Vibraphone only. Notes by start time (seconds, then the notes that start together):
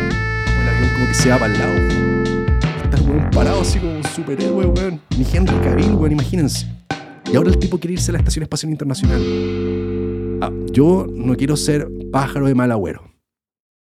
1.52 G3 C4 F4 A4
1.87 G3 C4 F4 A4
3.30 G3 C4 F4
3.34 A4
4.37 G3 C4 F4 C5
5.45 G3 C4 F4
5.50 A4
7.24 G3 C4 F4
7.28 A4
8.95 G3
9.01 C4
9.06 F4
9.11 A4